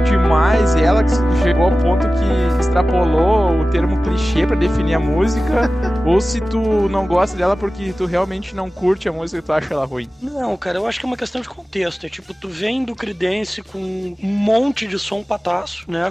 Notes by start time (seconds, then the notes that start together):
Already playing: B1 B3 E4
0.24 G4
0.53 B3
0.83 D4
1.12 B3
1.41 D5
1.71 B3
2.00 E4
2.30 B3
2.59 G4
2.88 B3
3.18 E4
3.47 G4
3.77 D4
4.06 B1 A3
4.36 D4
4.65 A3
4.94 F#4
5.24 A3
5.53 B3
5.83 A3
6.12 B4
6.41 A3
6.71 D4
7.00 A3
7.29 F#4
7.59 A3
7.88 B3
8.18 A3
8.47 B4
8.77 B1 A3
9.06 D4
9.35 A3
9.65 F#4
9.95 A3
10.24 C#4
10.53 A3
10.83 C#5
11.12 A3
11.41 D4
11.71 A3
12.00 F#4
12.29 A3
12.59 C#4
12.88 A3
13.18 C#5